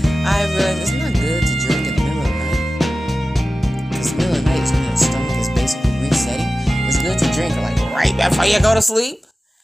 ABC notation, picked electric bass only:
X:1
M:4/4
L:1/16
Q:1/4=108
K:Ab
V:1 name="Picked electric bass" clef=bass
E,,6 C,,2 B,,,2 C,,4 D,,2 | E,,6 C,,2 B,,,2 C,,4 B,,,2 | C,,3 B,,,3 B,,,3 z C,,4 B,,,2 | C,,3 B,,,3 B,,,3 z C,,4 F,,,2 |]